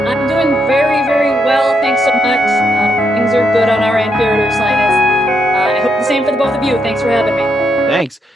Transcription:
Already playing: C#2 G#2 G#3 C#5
0.15 C#4
0.34 E4
0.52 G#4
0.70 C#5 G#5
0.89 G#4
1.08 C#5 E5
1.28 G#4
1.48 C#5
1.66 G#4
1.83 C#5 F#5
2.05 G#4
2.23 C#4
2.43 G#3
2.60 G#2
2.79 G#3
2.98 G#2 E5
3.18 G#3
3.37 G#2
3.57 G#3
3.76 G#2
3.94 G#3
4.12 C#2 G#5
4.31 G#2
4.51 G#3
4.70 C4
4.89 F#4
5.09 G#4
5.27 C5 F#5
5.47 G#4
5.66 C5 D#5
5.86 G#4
6.07 C5
6.24 G#4
6.42 C#2 C#5
6.63 G#2
6.83 G#3
7.02 C#4
7.20 E4
7.40 G#4
7.60 E4
7.78 C#4
7.98 E4

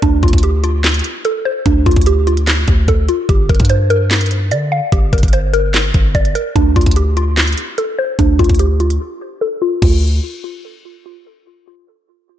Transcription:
0.02 D2 D4, kick, closed hi-hat
0.23 D2 F4, kick, closed hi-hat
0.28 closed hi-hat
0.33 D2, kick, closed hi-hat
0.38 closed hi-hat
0.43 G4, closed hi-hat
0.64 F4, closed hi-hat
0.84 snare, clap, closed hi-hat
0.89 closed hi-hat
0.94 closed hi-hat
0.99 closed hi-hat
1.04 closed hi-hat
1.25 A4, closed hi-hat
1.45 C5
1.66 D2 D4, kick, closed hi-hat
1.86 D2 F4, kick, closed hi-hat
1.91 closed hi-hat
1.96 D2, kick, closed hi-hat
2.01 closed hi-hat
2.06 G4, closed hi-hat
2.27 F4, closed hi-hat
2.37 closed hi-hat
2.47 snare, clap, closed hi-hat
2.68 D2, kick, closed hi-hat
2.88 D2 A4, kick, closed hi-hat
3.08 F4, closed hi-hat
3.29 G1 G4, kick, closed hi-hat
3.49 G1 A#4, kick, closed hi-hat
3.55 closed hi-hat
3.60 G2, kick, closed hi-hat
3.65 closed hi-hat
3.69 C5, closed hi-hat
3.90 A#4, closed hi-hat
4.11 snare, clap, closed hi-hat
4.16 closed hi-hat
4.21 closed hi-hat
4.26 closed hi-hat
4.31 closed hi-hat
4.51 D3 D5, closed hi-hat
4.72 F5
4.92 G1 G4, kick, closed hi-hat
5.13 G1 A#4, kick, closed hi-hat
5.18 closed hi-hat
5.23 G1, kick, closed hi-hat
5.28 closed hi-hat
5.33 C5, closed hi-hat
5.53 A#4, closed hi-hat
5.74 snare, clap, closed hi-hat
5.94 G1, kick, closed hi-hat
6.15 G1 D5, kick, closed hi-hat
6.25 closed hi-hat
6.35 A#4, closed hi-hat
6.56 D2 D4, kick, closed hi-hat
6.76 D2 F4, kick, closed hi-hat
6.81 closed hi-hat
6.86 D2, kick, closed hi-hat
6.91 closed hi-hat
6.96 G4, closed hi-hat
7.17 F4, closed hi-hat
7.37 snare, clap, closed hi-hat
7.42 closed hi-hat
7.47 closed hi-hat
7.53 closed hi-hat
7.58 closed hi-hat
7.78 A4, closed hi-hat
7.99 C5
8.19 D2 D4, kick, closed hi-hat
8.39 D2 F4, kick, closed hi-hat
8.44 closed hi-hat
8.49 D2, kick, closed hi-hat
8.55 closed hi-hat
8.59 G4, closed hi-hat
8.80 F4, closed hi-hat
8.90 closed hi-hat
9.41 A4
9.62 F4
9.82 D2 F4, kick, crash

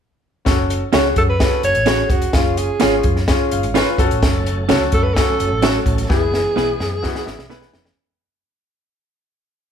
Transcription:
0.45 F#1 C#4 F#4 A4, kick, snare, closed hi-hat
0.70 closed hi-hat
0.92 C#2 C#4 F#4 G#4 A4 C#5, snare, closed hi-hat
1.16 F#2 A4, kick, closed hi-hat
1.29 B4
1.39 C#4 F#4 G#4, kick, snare, closed hi-hat
1.46 A4
1.63 F#1 C#5, closed hi-hat
1.75 A1, closed hi-hat
1.86 C#4 F#4 G#4 A4 C#5, snare, closed hi-hat
2.10 F1 F#4, kick, closed hi-hat
2.22 closed hi-hat
2.33 F#1 C#4 F4 G#4, kick, snare, closed hi-hat
2.57 G#4, closed hi-hat
2.80 G#1 C#4 F4 G#4 C#5, snare, closed hi-hat
3.03 F#2, kick, closed hi-hat
3.16 snare
3.28 C#4 F4 G#4, kick, snare, closed hi-hat
3.51 F#1 F5, closed hi-hat
3.63 G#1, closed hi-hat
3.74 C#4 F4 G#4 B4 C#5 G#5, snare, closed hi-hat
3.98 F#1 C#4 F#4 A4 A5, kick, closed hi-hat
4.11 A1, closed hi-hat
4.23 F#1 F#3 A3 C#4 A4, kick, snare, closed hi-hat
4.46 closed hi-hat
4.69 C#2 C#4 F#4 A4 C#5, snare, closed hi-hat
4.92 F#2 A4, kick, closed hi-hat
5.03 B4
5.14 C#4 F#4 A4 G#5, kick, snare, closed hi-hat
5.40 F#1, closed hi-hat
5.51 A1
5.62 C#4 F#4 A4 C#5, snare, closed hi-hat
5.86 A1, kick, closed hi-hat
5.98 closed hi-hat
6.09 F#1 E3 G#3 B3 E4 G#4, kick, snare
6.34 snare
6.56 B1 B3 E4 G#4 B4, snare
6.80 F#2, snare
7.02 B3 E4 F#4, kick, snare
7.15 snare
7.26 G#1 E5, snare
7.38 B1, snare
7.50 B3 E4 G#4 B4 G#5, snare
7.62 snare
7.73 F1, snare
7.85 snare

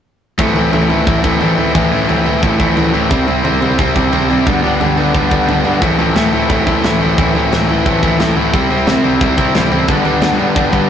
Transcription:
0.38 A1 A2 E3 A3 C4 E4, kick, floor tom
0.55 A1 A2 E3 A3 C4 E4, floor tom
0.72 A1 A2 E3 A3 C4 E4, floor tom
0.88 A2 E3 A3 C4 E4, floor tom
1.06 A1 A2 E3 A3 C4 E4, kick, floor tom
1.23 A1 A2 E3 A3 C4 E4, kick, floor tom
1.40 A1 A2 E3 A3 C4 E4, floor tom
1.57 A2 E3 A3 C4 E4, floor tom
1.74 A1 A2 E3 A3 C4 E4, kick, floor tom
1.91 A1 A2 E3 A3 C4 E4, floor tom
2.08 A1 A2 E3 A3 C4 E4, floor tom
2.25 A2 E3 A3 C4 E4, floor tom
2.43 A1 A2 E3 A3 C4 E4, kick, floor tom
2.59 A1 A2 E3 A3 C4 E4, kick, floor tom
2.76 A1 A2 E3 A3 C4 E4, floor tom
2.93 A1 A2 E3 A3 C4 E4, floor tom
3.10 C2 C3 G3 C4 E4, kick, floor tom
3.27 C2 C3 G3 C4 E4, floor tom
3.44 C2 C3 G3 C4 E4, floor tom
3.62 C3 G3 C4 E4, floor tom
3.79 C2 C3 G3 C4 E4, kick, floor tom
3.96 C2 C3 G3 C4 E4, kick, floor tom
4.12 C2 C3 G3 C4 E4, floor tom
4.30 C3 G3 C4 E4, floor tom
4.47 G1 G2 D3 G3 B3 D4, kick, floor tom
4.63 G1 G2 D3 G3 B3 D4, floor tom
4.80 G1 G2 D3 G3 B3 D4, floor tom
4.97 G2 D3 G3 B3 D4, floor tom
5.14 G1 G2 D3 G3 B3 D4, kick, floor tom
5.31 G1 G2 D3 G3 B3 D4, kick, floor tom
5.48 G1 G2 D3 G3 B3 D4, floor tom
5.65 G1 G2 D3 G3 B3 D4, floor tom
5.81 A1 A2 E3 A3 C4 E4, kick, floor tom
5.98 A1 A2 E3 A3 C4 E4, floor tom
6.15 A1 A2 E3 A3 C4 E4, snare, floor tom
6.33 A2 E3 A3 C4 E4, floor tom
6.50 A1 A2 E3 A3 C4 E4, kick, floor tom
6.67 A1 A2 E3 A3 C4 E4, kick, floor tom
6.84 A1 A2 E3 A3 C4 E4, snare, floor tom
7.01 A2 E3 A3 C4 E4, floor tom
7.17 A1 A2 E3 A3 C4 E4, kick, floor tom
7.35 A1 A2 E3 A3 C4 E4, floor tom
7.52 A1 A2 E3 A3 C4 E4, snare, floor tom
7.69 A2 E3 A3 C4 E4, floor tom
7.85 A1 A2 E3 A3 C4 E4, kick, floor tom
8.02 A1 A2 E3 A3 C4 E4, kick, floor tom
8.19 A1 A2 E3 A3 C4 E4, snare, floor tom
8.36 A1 A2 E3 A3 C4 E4, floor tom
8.54 C2 C3 G3 C4 E4, kick, floor tom
8.70 C2 C3 G3 C4 E4, floor tom
8.87 C2 C3 G3 C4 E4, snare, floor tom
9.04 C3 G3 C4 E4, floor tom
9.21 C2 C3 G3 C4 E4, kick, floor tom
9.38 C2 C3 G3 C4 E4, kick, floor tom
9.54 A1 C3 G3 C4 E4, snare, floor tom
9.72 C3 G3 C4 E4, floor tom
9.88 G1 G2 D3 G3 B3 D4, kick, floor tom
10.05 G1 G2 D3 G3 B3 D4, floor tom
10.22 G1 G2 D3 G3 B3 D4, snare, floor tom
10.39 G2 D3 G3 B3 D4, floor tom
10.55 G1 G2 D3 G3 B3 D4, kick, floor tom
10.72 G1 G2 D3 G3 B3 D4, kick, floor tom

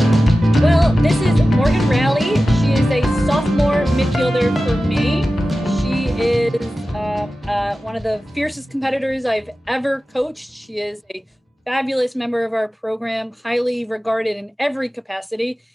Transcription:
0.00 A2 D3 G3 C4 D4 E4 G4 B4, shekere
0.12 snare, high conga, shekere
0.26 E3, kick, ride bell, high conga, shekere
0.42 A2 D4 G4 B4, shekere
0.54 E2 D3 G3 C4 D4 G4 B4, ride bell, low conga, shekere
0.58 E4
0.72 shekere
0.82 A2 E3, kick, ride bell, shekere
0.97 D3 D4 G4 B4, kick, shekere
1.09 C4 D4 G4 B4, snare, ride bell, high conga, shekere
1.24 A2 D3 E3 G3 C4 E4, snare, shekere
1.36 kick, ride bell, high conga, shekere
1.52 G3 D4 G4 B4, high conga, shekere
1.65 A2 C4 D4 G4 B4 A5, kick, snare, open hi-hat, low conga, shekere
1.80 D3 F3 G3 C4 E4, snare, ride bell, shekere
1.92 C3 G5, snare, ride bell, shekere
2.08 D4 G4 B4, shekere
2.20 C4 D4 G4 B4 E5, muted fingered electric bass stroke, snare, ride bell, shekere
2.35 A2, snare, ride bell, high conga, shekere
2.46 A2 D3 E3 G3 C4 E4 E5, kick, ride bell, high conga, shekere
2.63 D4 G4 B4, shekere
2.75 D3 C4 D4 G4 B4 D5, ride bell, low conga, shekere
2.91 muted fingered electric bass stroke, shekere
3.03 G2 D3 F3 G3 A3 C4 D4 F4 C5, kick, ride bell, shekere
3.18 E3 D4 F4 C5, kick, shekere
3.30 A3 D4 F4 C5, snare, ride bell, high conga, shekere
3.46 F3 G3, snare, ride bell, shekere
3.58 kick, snare, ride bell, shekere
3.71 D3 G3 C4 D4 F4 C5, high conga, shekere
3.86 D2 A3 D4 F4 C5, open hi-hat, high conga, low conga, shekere
4.00 F3, snare, shekere
4.12 C3 F5, ride bell, high conga, shekere
4.16 F4
4.27 D4 C5, shekere
4.40 G2 D3 G3 A3 C4 D4 F4 C5, snare, ride bell, low conga, shekere
4.55 E4 E5, snare, high conga, shekere
4.68 E3, kick, ride bell, high conga, shekere
4.82 G2 D4 F4 C5, high conga, shekere
4.94 D2 D3 G3 A3 C4 D4 F4 C5 D5, ride bell, low conga, shekere
5.10 shekere
5.22 G2 F3, kick, ride bell, shekere
5.38 E3 D4 F4 C5, kick, shekere
5.50 A3 D4 F4 C5, snare, ride bell, high conga, shekere
5.63 D3 F3 G3 C4 F4, snare, shekere
5.78 kick, snare, ride bell, shekere
5.92 G3 D4 F4 C5, snare, high conga, shekere
6.04 G2 A3 D4 F4 C5, kick, snare, open hi-hat, high conga, low conga, shekere
6.19 D3 F3 G3 C4 G4, snare, ride bell, shekere
6.33 C3, ride bell, shekere
6.47 D4 F4 C5, shekere
6.59 A3 D4 F4 C5 G5, muted fingered electric bass stroke, snare, ride bell, low conga, shekere
6.76 G2 F5, snare, ride bell, high conga, shekere
6.87 G2 D3 E3 G3 C4 F4 D5, kick, ride bell, high conga, low conga, shekere
7.02 D4 F4, high conga, shekere
7.14 D3 A3 D4 F4 C5, ride bell, low conga, shekere
7.31 muted fingered electric bass stroke, shekere
7.42 A2 D3 E3 G3 C4 D4 G4 B4, kick, snare, ride bell, shekere
7.46 E4
7.57 D4 G4, kick, shekere
7.69 C4 D4 G4 B4, high conga, shekere
7.73 snare, ride bell
7.86 A2 G3, ride bell, shekere
7.99 kick, snare, ride bell, high conga, shekere
8.13 D3 G3 C4 E4 G4 B4, snare, high conga, shekere
8.25 E2 C4 D4 G4 B4, open hi-hat, low conga, shekere
8.42 F3, snare, shekere
8.54 C3, snare, ride bell, shekere
8.68 D4 G4 B4, shekere
8.80 A2 D3 G3 C4 D4 E4 G4, low conga, shekere
8.85 snare, ride bell
8.95 high conga, shekere
8.99 snare
9.09 E3, kick, snare, ride bell, high conga, low conga, shekere
9.24 A2 D4 G4 B4, high conga, shekere
9.36 E2 D3 G3 C4 D4 E4 G4 B4, ride bell, low conga, shekere
9.53 shekere
9.65 A2, muted clean electric guitar stroke, kick, snare, shekere
9.80 D3 D4 G4 B4, snare, shekere
9.92 C4 D4 G4 B4, high conga, shekere
10.05 A2 D3 E3 G3 C4 E4, snare, shekere
10.19 kick, high tom, shekere
10.34 G3 D4 G4 B4, high conga, shekere
10.46 A2 C4 D4 B4, high tom, high conga, low conga, shekere
10.61 D3 F3 G3 C4 E4, mid tom, shekere
10.73 C3, shekere
10.88 D4 G4 B4, mid tom, shekere
11.01 C4 D4 G4 B4, muted fingered electric bass stroke, mid tom, low conga, shekere
11.17 A2, high conga, shekere
11.28 A2 D3 E3 G3 C4 E4, kick, mid tom, high conga, shekere
11.44 B4, floor tom, high conga, shekere
11.58 D3 C4 D4 G4, floor tom, low conga, shekere
11.73 muted fingered electric bass stroke, floor tom, shekere

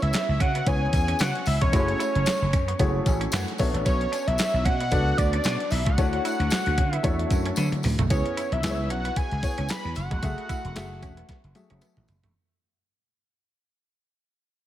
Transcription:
Already playing: B3 C#4 E4 G#4 C#5
0.02 C#2 E5, closed hi-hat
0.13 muted clean electric guitar stroke, snare, clap, closed hi-hat, tambourine
0.29 C#2
0.40 C#3 C#4 F#5, kick, closed hi-hat
0.55 B3, closed hi-hat
0.66 C#2 B3 C#4 E4 G#4 C#5 G#5, kick, closed hi-hat, tambourine
0.93 E2 G#5, muted clean electric guitar stroke, kick, closed hi-hat, tambourine
1.08 C#4, closed hi-hat
1.19 C#3 B3 F#5, snare, clap, closed hi-hat, tambourine
1.35 closed hi-hat
1.46 C#2 E5, muted clean electric guitar stroke, open hi-hat, tambourine
1.61 E1 G#3 C#5, kick, closed hi-hat
1.72 F#1 A3 E4 F#4 G#4 C#5, kick, closed hi-hat, tambourine
1.88 muted clean electric guitar stroke, closed hi-hat
2.00 E4, closed hi-hat, tambourine
2.15 F#1, closed hi-hat
2.26 muted clean electric guitar stroke, snare, clap, closed hi-hat, tambourine
2.42 F#1
2.53 F#2 C#4, kick, closed hi-hat, tambourine
2.68 B3, closed hi-hat
2.79 F#1 A3 B3 E4 F#4 G#4 C#5, kick, closed hi-hat, tambourine
3.06 A1 G#5, muted clean electric guitar stroke, kick, closed hi-hat, tambourine
3.21 C#4, closed hi-hat
3.32 F#2 B3 F#5, snare, clap, closed hi-hat, tambourine
3.48 closed hi-hat
3.58 B1 B3 D4 F#4 A4 C#5 E5, muted clean electric guitar stroke, kick, open hi-hat, tambourine
3.74 A1 A3, closed hi-hat
3.86 B1 B3 C#5, kick, closed hi-hat, tambourine
4.01 muted clean electric guitar stroke, closed hi-hat
4.12 D4, closed hi-hat, tambourine
4.27 B1 E5, closed hi-hat
4.38 muted clean electric guitar stroke, snare, clap, closed hi-hat, tambourine
4.54 B1
4.65 B2 C#4 F#5, kick, closed hi-hat
4.80 B3, closed hi-hat
4.91 C#2 B3 D4 F#4 A4 D5, kick, closed hi-hat, tambourine
5.17 D2 D5, muted clean electric guitar stroke, kick, closed hi-hat, tambourine
5.33 C#4, closed hi-hat
5.44 B2 B3, snare, clap, closed hi-hat, tambourine
5.60 closed hi-hat
5.71 B1 E5, muted clean electric guitar stroke, open hi-hat, tambourine
5.85 C#2 A3 F#5, kick, closed hi-hat
5.98 D2 A3 D4 E4 F#4 C#5, kick, closed hi-hat, tambourine
6.13 muted clean electric guitar stroke, closed hi-hat
6.25 E4, closed hi-hat, tambourine
6.39 D2, closed hi-hat
6.50 muted clean electric guitar stroke, snare, clap, closed hi-hat, tambourine
6.66 D2, closed hi-hat
6.78 D3 C#4, kick, closed hi-hat
6.93 B3 E5, closed hi-hat
7.03 E2 A3 B3 D4 E4 F#4 C#5, kick, closed hi-hat, tambourine
7.19 closed hi-hat
7.31 F#2, muted clean electric guitar stroke, kick, closed hi-hat, tambourine
7.45 C#4, closed hi-hat
7.56 D3 B3, closed hi-hat, high tom, tambourine
7.72 closed hi-hat, mid tom
7.83 D2, muted clean electric guitar stroke, mid tom, open hi-hat, tambourine
7.98 B1 A3, closed hi-hat, floor tom
8.10 C#2 B3 C#4 E4 G#4 C#5, kick, closed hi-hat, tambourine
8.25 muted clean electric guitar stroke, closed hi-hat
8.37 E4, closed hi-hat, tambourine
8.52 B1 E5, closed hi-hat
8.63 C#2 B3 E4 G#4 B4, muted clean electric guitar stroke, snare, clap, closed hi-hat, tambourine
8.70 C#5
8.90 B1 C#4 F#5, closed hi-hat
9.05 B3, closed hi-hat
9.16 B3 G#5, kick, closed hi-hat, tambourine
9.31 C#2, closed hi-hat
9.43 B3 E4 G#4 C#5, muted clean electric guitar stroke, kick, closed hi-hat, tambourine
9.58 C#2 C#4, closed hi-hat
9.69 B3 B5, snare, clap, closed hi-hat, tambourine
9.85 E2
9.95 F#1 F#5, muted clean electric guitar stroke, closed hi-hat, tambourine
10.11 E1 G#3, kick, closed hi-hat
10.22 F#1 A3 F#4 G#4 E5, kick, closed hi-hat, tambourine
10.38 muted clean electric guitar stroke, closed hi-hat
10.49 E4, kick, closed hi-hat, tambourine
10.65 E1, closed hi-hat
10.75 F#1 A3 F#4 G#4 E5, muted clean electric guitar stroke, snare, clap, closed hi-hat, tambourine
11.03 E1 C#4, kick, closed hi-hat, tambourine
11.17 B3, closed hi-hat
11.29 B3, kick, snare, closed hi-hat
11.44 F#1, closed hi-hat
11.55 A3 F#4 G#4 E5, muted clean electric guitar stroke, closed hi-hat, high tom, tambourine
11.70 F#1 C#4, closed hi-hat, high tom
11.81 B3, closed hi-hat, tambourine
11.97 A1, mid tom
12.08 F#1, muted clean electric guitar stroke, closed hi-hat, floor tom, tambourine
12.23 E1 A3, closed hi-hat, floor tom

